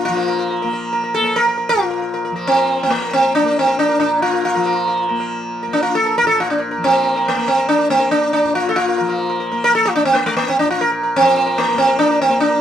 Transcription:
0.00 1.74 A#2 medium
0.00 0.64 A#3 medium
0.05 2.31 F3 medium
0.05 0.68 F4 medium
0.17 0.27 A#4 soft
0.28 0.38 A#4 soft
0.39 0.49 A#4 soft
0.51 0.61 A#4 soft
0.62 1.20 A#3 medium
0.62 0.72 A#4 soft
0.73 0.91 A#4 soft
0.93 1.02 A#4 soft
1.04 1.24 A#4 soft
1.14 1.38 A4 loud
1.20 2.87 A#3 medium
1.25 1.35 A#4 soft
1.36 1.47 A#4 loud
1.48 1.56 A#4 soft
1.57 1.79 A#4 soft
1.69 2.32 F4 loud
1.74 3.98 A#2 medium
1.80 1.89 A#4 soft
1.90 2.00 A#4 soft
2.02 2.13 A#4 soft
2.14 2.23 A#4 soft
2.25 2.35 A#4 soft
2.31 4.55 F3 medium
2.36 2.56 A#4 soft
2.47 2.82 C4 loud
2.57 2.78 A#4 soft
2.83 3.43 A#3 medium
2.83 2.90 C4 medium
2.90 3.11 A#3 medium
3.02 3.22 A#4 soft
3.13 3.34 C4 medium
3.35 3.57 D4 loud
3.43 5.11 A#3 medium
3.43 3.66 A#4 soft
3.59 3.79 C4 medium
3.67 3.87 A#4 soft
3.79 3.98 D4 medium
3.89 4.09 A#4 soft
3.99 6.22 A#2 medium
3.99 4.22 D4 medium
4.22 4.44 F4 medium
4.34 4.53 A#4 soft
4.45 5.05 F4 medium
4.55 6.77 F3 medium
4.55 4.64 A#4 soft
4.66 4.85 A#4 soft
4.88 5.07 A#4 soft
5.09 5.67 A#3 medium
5.09 5.19 A#4 soft
5.20 5.40 A#4 soft
5.63 5.83 A#4 soft
5.67 7.34 A#3 medium
5.73 5.82 D4 medium
5.83 5.95 F4 medium
5.95 6.17 A4 medium
6.06 6.17 A#4 soft
6.18 6.26 A#4 loud
6.23 8.44 A#2 medium
6.27 6.38 A4 loud
6.40 6.50 F4 medium
6.50 6.60 D4 medium
6.60 6.70 A#4 soft
6.71 6.91 A#4 soft
6.78 9.00 F3 medium
6.84 7.27 C4 medium
6.93 7.03 A#4 soft
7.05 7.15 A#4 soft
7.16 7.35 A#4 soft
7.28 7.49 A#3 medium
7.34 7.89 A#3 medium
7.34 7.56 A#4 soft
7.48 7.68 C4 medium
7.58 7.77 A#4 soft
7.69 7.88 D4 medium
7.79 7.99 A#4 soft
7.89 9.52 A#3 medium
7.89 8.11 C4 medium
8.00 8.20 A#4 soft
8.11 8.32 D4 medium
8.22 8.42 A#4 soft
8.33 8.55 D4 medium
8.45 10.62 A#2 medium
8.55 8.71 F4 medium
8.69 8.76 A4 medium
8.76 9.37 F4 medium
8.89 8.97 A#4 soft
8.98 11.19 F3 medium
8.98 9.08 A#4 soft
9.09 9.17 A#4 soft
9.18 9.28 A#4 soft
9.30 9.39 A#4 soft
9.40 9.50 A#4 soft
9.52 10.09 A#3 medium
9.52 9.63 A#4 soft
9.64 9.74 A#4 loud
9.75 9.84 A4 loud
9.85 9.95 F4 loud
9.96 10.05 D4 medium
10.05 11.74 A#3 medium
10.05 10.15 C4 medium
10.15 10.26 A#3 medium
10.26 10.36 A3 medium
10.37 10.48 A#3 medium
10.49 10.59 C4 medium
10.59 12.61 A#2 medium
10.59 10.70 D4 medium
10.71 10.81 F4 medium
10.81 10.91 A#4 medium
10.92 11.02 A#4 soft
11.03 11.23 A#4 soft
11.16 12.61 F3 medium
11.16 11.59 C4 loud
11.25 11.35 A#4 soft
11.36 11.45 A#4 soft
11.46 11.66 A#4 soft
11.58 11.79 A#3 medium
11.68 11.87 A#4 soft
11.74 12.29 A#3 medium
11.78 11.98 C4 medium
11.88 12.08 A#4 soft
11.99 12.21 D4 loud
12.11 12.29 A#4 soft
12.22 12.40 C4 medium
12.29 12.61 A#3 medium
12.29 12.49 A#4 soft
12.40 12.61 D4 medium
12.50 12.61 A#4 soft

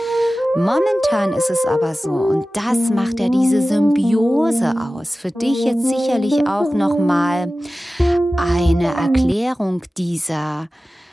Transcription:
0.00 0.38 A#4 loud
0.37 0.55 C5 medium
0.54 0.72 D5 medium
0.71 1.03 C5 medium
1.04 1.34 D5 loud
1.37 1.67 C5 medium
1.70 1.84 A#4 medium
2.03 2.12 G4 medium
2.10 2.18 F4 soft
2.16 2.52 G4 medium
2.69 3.15 A#3 medium
3.20 3.65 C4 medium
3.70 4.00 D4 loud
4.03 4.98 A#3 medium
5.35 5.81 A#3 medium
5.83 6.30 C4 medium
6.31 6.44 D4 loud
6.60 6.66 F4 medium
6.65 7.65 D4 medium
7.99 8.30 F4 loud
7.99 bombo low medium
8.32 8.85 F4 loud
8.32 bombo low soft
8.48 bombo low soft
8.65 bombo low medium
8.84 8.99 D4 medium
8.98 9.30 C4 loud
8.98 bombo rim soft
9.15 bombo low medium

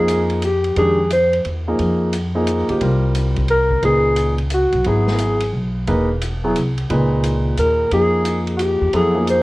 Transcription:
0.00 0.73 F2 medium
0.00 0.41 F3 medium
0.00 0.41 A#3 medium
0.00 0.41 D#4 medium
0.00 0.28 G#4 medium
0.00 0.41 G#4 medium
0.08 hi-hat pedal medium
0.08 ride medium
0.30 ride soft
0.42 0.76 G4 medium
0.42 hi-hat pedal soft
0.42 ride medium
0.64 ride soft
0.76 1.41 F2 medium
0.76 0.97 D#3 medium
0.76 0.97 G#3 soft
0.76 0.97 D4 medium
0.76 0.97 G4 medium
0.76 1.09 G#4 medium
0.76 ride soft
1.10 1.44 C5 medium
1.10 hi-hat pedal medium
1.10 ride medium
1.33 ride soft
1.44 1.77 E2 medium
1.44 ride soft
1.67 2.11 F3 medium
1.67 2.11 A#3 medium
1.67 2.11 D#4 medium
1.67 2.11 G#4 medium
1.78 2.65 F2 medium
1.78 ride soft
2.12 hi-hat pedal medium
2.12 ride medium
2.35 2.67 F3 medium
2.35 2.67 A#3 medium
2.35 2.67 D#4 medium
2.35 2.67 G#4 medium
2.47 hi-hat pedal soft
2.47 ride medium
2.69 2.80 D#2 medium
2.69 2.80 F3 medium
2.69 2.80 A#3 soft
2.69 2.80 D#4 soft
2.69 2.80 G4 medium
2.69 ride soft
2.81 3.79 C2 medium
2.81 3.76 G3 medium
2.81 3.76 C4 soft
2.81 3.76 F4 soft
2.81 3.77 A#4 medium
2.81 ride soft
3.15 hi-hat pedal soft
3.15 ride medium
3.36 kick soft
3.36 ride soft
3.48 3.82 A#4 medium
3.48 ride soft
3.71 kick soft
3.83 4.69 C#2 medium
3.83 4.35 A#2 soft
3.83 4.35 D#4 soft
3.83 4.35 G#4 soft
3.83 4.36 G#4 medium
3.83 4.35 B4 medium
3.83 ride soft
4.16 hi-hat pedal soft
4.16 ride medium
4.38 ride soft
4.50 4.89 F#4 medium
4.50 hi-hat pedal soft
4.50 ride medium
4.72 4.84 B1 medium
4.72 ride soft
4.84 5.49 G#1 medium
4.84 5.37 F#3 soft
4.84 5.37 B3 soft
4.84 5.37 E4 soft
4.84 5.37 G#4 medium
4.84 5.54 G#4 medium
4.84 ride soft
5.07 snare soft
5.18 hi-hat pedal medium
5.18 ride medium
5.40 ride medium
5.53 5.85 B1 medium
5.87 6.52 E1 medium
5.87 6.07 A#3 medium
5.87 6.08 D#4 medium
5.87 6.07 G#4 medium
5.87 6.08 B4 medium
5.87 ride soft
6.21 hi-hat pedal medium
6.21 ride medium
6.44 6.55 F#3 medium
6.44 6.54 B3 medium
6.44 6.55 E4 medium
6.44 6.55 G#4 medium
6.56 6.88 C2 medium
6.56 hi-hat pedal soft
6.56 ride medium
6.78 ride soft
6.90 7.54 C#2 medium
6.90 7.85 A#2 medium
6.90 7.85 D#4 medium
6.90 7.85 G#4 medium
6.90 7.85 B4 medium
6.90 ride soft
7.24 hi-hat pedal medium
7.24 ride medium
7.57 7.89 D#2 medium
7.57 7.90 A#4 medium
7.57 hi-hat pedal medium
7.57 ride medium
7.91 8.78 F2 medium
7.91 8.87 F3 medium
7.91 8.87 A#3 soft
7.91 8.87 D#4 soft
7.91 8.87 G#4 medium
7.91 8.45 G#4 medium
7.91 ride soft
8.25 hi-hat pedal medium
8.25 ride medium
8.47 ride soft
8.57 8.63 F#4 medium
8.57 hi-hat pedal soft
8.57 ride medium
8.62 8.95 G4 medium
8.81 8.93 E2 medium
8.93 9.42 F2 medium
8.93 9.13 F#3 medium
8.93 9.14 B3 medium
8.93 9.14 E4 medium
8.93 9.27 G#4 medium
8.93 9.14 A4 medium
8.93 ride medium
9.15 9.42 F3 medium
9.15 9.42 A#3 soft
9.15 9.42 D#4 soft
9.15 9.42 G#4 medium
9.27 9.42 C5 medium
9.27 hi-hat pedal medium
9.27 ride medium

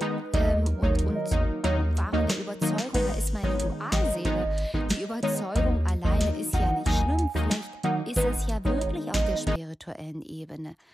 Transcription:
0.00 0.18 D#3 medium
0.00 0.31 G#3 medium
0.00 0.18 G#3 medium
0.00 0.18 B3 medium
0.00 2.91 D#4 medium
0.00 0.18 D#4 medium
0.00 0.14 B4 medium
0.00 0.31 B4 medium
0.00 closed hi-hat medium
0.33 0.74 D#2 loud
0.33 0.51 D#3 medium
0.33 2.92 F#3 medium
0.33 0.51 F#3 medium
0.33 0.51 A#3 medium
0.33 0.51 D#4 loud
0.33 2.92 A#4 medium
0.33 0.57 D#5 loud
0.33 kick loud
0.33 closed hi-hat medium
0.66 closed hi-hat medium
0.82 1.09 D#2 loud
0.82 1.27 D#3 medium
0.82 1.28 F#3 medium
0.82 1.28 A#3 medium
0.82 1.28 D#4 medium
0.82 0.94 C#5 medium
0.82 kick loud
0.99 closed hi-hat medium
1.15 1.27 D#5 medium
1.31 1.45 E2 medium
1.31 1.61 D#3 medium
1.31 1.61 F#3 medium
1.31 1.61 A#3 medium
1.31 1.62 D#4 medium
1.31 1.43 D#5 medium
1.31 kick loud
1.31 closed hi-hat medium
1.63 2.04 D#2 loud
1.63 1.81 D#3 loud
1.63 1.81 F#3 medium
1.63 1.81 A#3 medium
1.63 1.81 D#4 loud
1.63 1.76 C#5 medium
1.63 closed hi-hat medium
1.97 closed hi-hat medium
2.12 2.26 D#2 medium
2.12 2.30 D#3 medium
2.12 2.30 F#3 medium
2.12 2.30 A#3 medium
2.12 2.30 D#4 medium
2.12 2.25 D#5 medium
2.29 cross-stick medium
2.29 snare loud
2.29 closed hi-hat medium
2.61 2.79 D#3 medium
2.61 2.79 F#3 medium
2.61 2.79 A#3 medium
2.61 2.79 D#4 medium
2.61 closed hi-hat medium
2.78 snare medium
2.94 3.35 G#1 loud
2.94 3.12 D#3 medium
2.94 3.12 G#3 medium
2.94 3.12 B3 medium
2.94 3.12 D#4 loud
2.94 3.06 B4 medium
2.94 kick loud
2.94 closed hi-hat medium
2.94 crash medium
3.27 closed hi-hat medium
3.43 3.70 G#1 medium
3.43 3.88 D#3 medium
3.43 3.88 G#3 medium
3.43 3.88 B3 medium
3.43 3.88 D#4 medium
3.43 3.67 C#5 medium
3.43 kick loud
3.60 closed hi-hat medium
3.92 4.06 A#1 medium
3.92 4.22 D#3 medium
3.92 4.22 G#3 medium
3.92 4.22 B3 medium
3.92 4.22 D#4 medium
3.92 4.16 D#5 medium
3.92 kick medium
3.92 snare loud
3.92 closed hi-hat soft
4.25 4.65 G#1 loud
4.25 4.42 D#3 loud
4.25 4.42 G#3 medium
4.25 4.42 B3 medium
4.25 4.42 D#4 loud
4.25 4.71 D#5 loud
4.25 kick loud
4.25 closed hi-hat medium
4.58 closed hi-hat medium
4.74 4.87 G#1 medium
4.74 4.91 D#3 medium
4.74 4.91 G#3 medium
4.74 4.91 B3 medium
4.74 4.91 D#4 medium
4.74 kick medium
4.90 snare loud
4.90 closed hi-hat medium
5.23 5.40 D#3 medium
5.23 5.40 G#3 medium
5.23 5.40 B3 medium
5.23 5.40 D#4 medium
5.23 5.35 C#5 medium
5.23 closed hi-hat medium
5.55 5.96 D#2 loud
5.55 5.73 D#3 medium
5.55 5.73 F#3 medium
5.55 5.73 A#3 medium
5.55 5.73 D#4 loud
5.55 5.67 D#5 loud
5.55 kick loud
5.55 closed hi-hat medium
5.88 closed hi-hat medium
6.04 6.31 D#2 loud
6.04 6.49 D#3 medium
6.04 6.49 F#3 medium
6.04 6.49 A#3 medium
6.04 6.49 D#4 medium
6.04 6.28 D#5 medium
6.04 kick loud
6.21 snare medium
6.21 closed hi-hat medium
6.53 6.67 E2 medium
6.53 6.83 D#3 medium
6.53 6.83 F#3 medium
6.53 6.83 A#3 medium
6.53 6.83 D#4 medium
6.53 6.77 F#5 medium
6.53 kick medium
6.53 closed hi-hat soft
6.86 7.26 D#2 loud
6.86 7.03 D#3 loud
6.86 7.03 F#3 medium
6.86 7.03 A#3 medium
6.86 7.03 D#4 loud
6.86 7.32 G#5 loud
6.86 kick loud
6.86 closed hi-hat medium
7.19 closed hi-hat medium
7.35 7.48 D#2 medium
7.35 7.52 D#3 medium
7.35 7.52 F#3 medium
7.35 7.52 A#3 medium
7.35 7.52 D#4 medium
7.51 snare loud
7.51 closed hi-hat medium
7.83 8.01 D#3 medium
7.83 8.01 F#3 medium
7.83 8.01 A#3 medium
7.83 8.01 D#4 medium
7.83 7.96 F#5 medium
7.83 closed hi-hat medium
8.16 8.56 G#1 loud
8.16 8.33 D#3 medium
8.16 8.34 G#3 medium
8.16 8.34 B3 medium
8.16 8.34 D#4 loud
8.16 8.28 B4 loud
8.16 kick loud
8.16 closed hi-hat medium
8.49 closed hi-hat medium
8.65 8.92 G#1 medium
8.65 9.10 D#3 medium
8.65 9.10 G#3 medium
8.65 9.10 B3 medium
8.65 9.10 D#4 medium
8.65 8.89 C#5 medium
8.65 kick loud
8.81 closed hi-hat medium
9.14 9.27 A#1 medium
9.14 9.44 D#3 medium
9.14 9.44 G#3 medium
9.14 9.44 B3 medium
9.14 9.44 D#4 medium
9.14 9.38 D#5 medium
9.14 kick medium
9.14 snare loud
9.14 closed hi-hat medium
9.46 9.56 G#1 loud
9.46 9.56 D#3 loud
9.46 9.56 G#3 medium
9.46 9.56 B3 medium
9.46 9.56 D#4 loud
9.46 9.56 D#5 loud
9.46 kick loud
9.46 closed hi-hat medium

